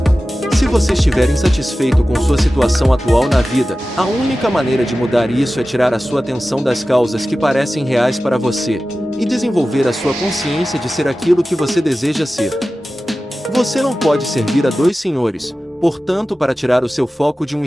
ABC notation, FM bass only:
X:1
M:4/4
L:1/16
Q:"Swing 16ths" 1/4=129
K:G#m
V:1 name="FM bass" clef=bass
C,, z4 C,,2 C,,2 C,,3 z4 | C,,2 C,,2 C,,2 C,,2 z8 | z16 | z16 |
z16 | z16 | z16 | z16 |]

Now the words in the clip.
Se você estiver insatisfeito com sua situação atual na vida, a única maneira de mudar isso é tirar a sua atenção das causas que parecem reais para você e desenvolver a sua consciência de ser aquilo que você deseja ser. Você não pode servir a dois senhores, portanto, para tirar o seu foco de um